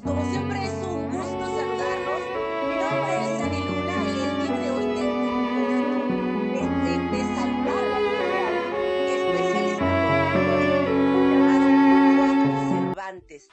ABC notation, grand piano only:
X:1
M:3/4
L:1/16
Q:1/4=56
K:F#m
V:1 name="Grand piano"
F,, C, A, C c A c c' A C C, A, | F,, F, G, D B G d b G D F, G, | ^E,, ^E, G, C B G c b G C E, G, | F,, C, F, C A F c a F C C, F, |]